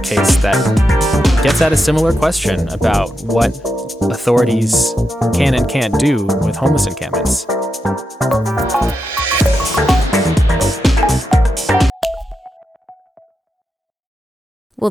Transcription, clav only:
0.00 0.14 G3 medium
0.00 0.14 C4 medium
0.00 0.14 E4 medium
0.00 0.14 A#4 loud
0.17 0.31 G3 medium
0.17 0.31 C4 medium
0.17 0.31 E4 medium
0.17 0.31 A#4 medium
0.52 0.67 G3 medium
0.52 0.67 C4 medium
0.52 0.67 E4 medium
0.52 0.67 A#4 loud
0.89 1.34 F3 medium
0.89 1.34 A#3 medium
0.89 1.34 D4 medium
0.89 1.34 A#4 loud
1.37 1.51 F3 loud
1.37 1.51 A#3 medium
1.37 1.51 D4 medium
1.37 1.51 A4 loud
1.72 2.06 G3 medium
1.72 2.06 A#3 medium
1.72 2.06 E4 medium
1.72 2.06 A4 medium
2.09 2.23 G3 medium
2.09 2.23 A#3 medium
2.09 2.23 E4 medium
2.09 2.23 A4 medium
2.44 2.59 G3 medium
2.44 2.59 A#3 medium
2.44 2.59 E4 medium
2.44 2.59 A4 medium
2.81 3.26 G3 medium
2.81 3.26 A#3 medium
2.81 3.26 E4 medium
2.81 3.26 A#4 medium
3.29 3.39 G3 medium
3.29 3.39 A#3 medium
3.29 3.39 E4 medium
3.29 3.40 A4 loud
3.64 3.98 G3 medium
3.64 3.98 C4 medium
3.64 3.98 E4 medium
3.64 3.98 A#4 medium
4.01 4.15 G3 medium
4.01 4.15 C4 medium
4.01 4.15 E4 medium
4.01 4.15 A#4 medium
4.36 4.51 G3 medium
4.36 4.51 C4 medium
4.36 4.51 E4 medium
4.36 4.51 A#4 medium
4.73 5.18 F3 medium
4.73 5.18 A#3 medium
4.73 5.18 D4 medium
4.73 5.18 A#4 medium
5.21 5.35 F3 medium
5.21 5.35 A#3 medium
5.21 5.35 D4 medium
5.21 5.35 A4 loud
5.57 5.90 G3 medium
5.57 5.90 A#3 medium
5.57 5.90 E4 medium
5.57 5.91 A4 medium
5.93 6.07 G3 medium
5.93 6.07 A#3 medium
5.93 6.07 E4 medium
5.93 6.07 A4 medium
6.29 6.43 G3 medium
6.29 6.43 A#3 medium
6.29 6.43 E4 medium
6.29 6.44 A4 medium
6.65 7.10 G3 medium
6.65 7.10 A#3 medium
6.65 7.10 E4 medium
6.65 7.11 A#4 medium
7.13 7.23 G3 medium
7.13 7.23 A#3 medium
7.13 7.24 E4 medium
7.13 7.24 A4 loud
7.49 7.82 G3 medium
7.49 7.82 C4 medium
7.49 7.82 E4 medium
7.49 7.83 A#4 loud
7.85 7.99 G3 medium
7.85 7.99 C4 medium
7.85 7.99 E4 medium
7.85 7.99 A#4 medium
8.20 8.35 G3 medium
8.20 8.35 C4 medium
8.20 8.35 E4 medium
8.20 8.35 A#4 medium
8.57 8.93 F3 medium
8.57 8.93 A#3 medium
8.57 8.93 D4 medium
8.57 8.93 A#4 loud
9.40 9.74 G3 medium
9.40 9.74 A#3 medium
9.40 9.74 E4 medium
9.40 9.75 A4 loud
9.77 9.91 G3 medium
9.77 9.91 A#3 medium
9.77 9.91 E4 medium
9.77 9.91 A4 medium
10.13 10.27 G3 medium
10.13 10.27 A#3 medium
10.13 10.27 E4 medium
10.13 10.28 A4 loud
10.49 10.94 G3 medium
10.49 10.94 A#3 medium
10.49 10.94 E4 medium
10.49 10.95 A#4 loud
10.96 11.07 G3 loud
10.96 11.07 A#3 medium
10.96 11.07 E4 medium
10.96 11.08 A4 loud
11.32 11.66 G3 medium
11.32 11.66 C4 medium
11.32 11.66 E4 medium
11.32 11.66 A#4 loud
11.69 11.83 G3 medium
11.69 11.83 C4 medium
11.69 11.83 E4 medium
11.69 11.83 A#4 medium

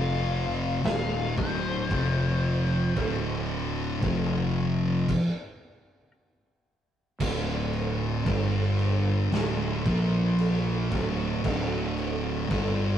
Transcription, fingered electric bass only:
0.00 0.80 F1 loud
0.84 1.33 D#1 loud
1.38 1.87 D1 loud
1.91 2.93 F1 medium
2.97 3.99 D1 medium
4.03 5.05 F1 medium
7.20 8.23 D1 medium
8.26 9.29 G1 loud
9.32 9.82 D1 medium
9.86 10.88 A#1 loud
10.92 11.41 D1 loud
11.45 12.47 D1 medium
12.51 12.97 G1 loud

